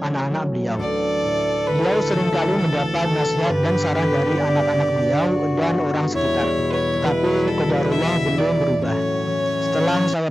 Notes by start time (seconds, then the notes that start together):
Already playing: A2 E3 F#3 C#4 C#5
0.31 F#3
0.74 D2 A2 A4
0.79 E3 D5
1.24 A2
1.67 D3 B4
2.12 E3 A4
2.57 A4
3.04 D3
3.45 G2 G4 C#5
3.49 G2 D3 B3 B4
3.93 D3 B4
4.38 B3 D5
4.82 D4
5.20 G4
5.27 F#4
5.72 B3
6.13 E2 B2 G3 E4 C#5
6.41 C#5 D5
6.58 B2
6.71 B4 C#5
7.02 E3 B4
7.45 G3 A4
7.70 B4
7.92 E5
8.34 E3
8.38 D5
8.79 A2 F#3 C#4 C#5
9.26 E3
9.71 C#4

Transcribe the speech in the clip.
anak-anak beliau. Beliau sering kali mendapat nasihat dan saran dari anak-anak beliau dan orang sekitar, tetapi kodarullah belum berubah. Setelah saya